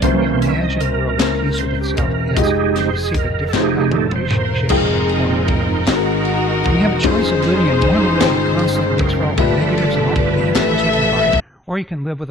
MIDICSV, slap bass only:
0, 0, Header, 1, 2, 480
1, 0, Start_track
1, 0, Key_signature, -4, "minor"
1, 0, Tempo, 779221
1, 15, Time_signature, 6, 3, 24, 8
1, 7025, End_track
2, 0, Start_track
2, 0, Title_t, "Slap bass"
2, 0, Program_c, 0, 36
2, 13, Note_on_c, 0, 36, 83
2, 712, Note_off_c, 0, 36, 0
2, 729, Note_on_c, 0, 37, 90
2, 1190, Note_off_c, 0, 37, 0
2, 1219, Note_on_c, 0, 28, 85
2, 1440, Note_off_c, 0, 28, 0
2, 1458, Note_on_c, 0, 29, 93
2, 2155, Note_off_c, 0, 29, 0
2, 2176, Note_on_c, 0, 29, 102
2, 2633, Note_off_c, 0, 29, 0
2, 2659, Note_on_c, 0, 28, 86
2, 2880, Note_off_c, 0, 28, 0
2, 2896, Note_on_c, 0, 29, 96
2, 3593, Note_off_c, 0, 29, 0
2, 3620, Note_on_c, 0, 32, 101
2, 4075, Note_off_c, 0, 32, 0
2, 4102, Note_on_c, 0, 28, 89
2, 4321, Note_off_c, 0, 28, 0
2, 4336, Note_on_c, 0, 29, 83
2, 5032, Note_off_c, 0, 29, 0
2, 5060, Note_on_c, 0, 31, 98
2, 5513, Note_off_c, 0, 31, 0
2, 5541, Note_on_c, 0, 30, 104
2, 5760, Note_off_c, 0, 30, 0
2, 5776, Note_on_c, 0, 31, 94
2, 6471, Note_off_c, 0, 31, 0
2, 6498, Note_on_c, 0, 33, 97
2, 6952, Note_off_c, 0, 33, 0
2, 6981, Note_on_c, 0, 35, 93
2, 7025, Note_off_c, 0, 35, 0
2, 7025, End_track
0, 0, End_of_file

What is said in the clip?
Can we imagine a world at peace with itself as we seek a different kind of relationship with our former enemies? And you have a choice of living in one world that constantly looks for all the negatives and all the bad things we can find, or you can live with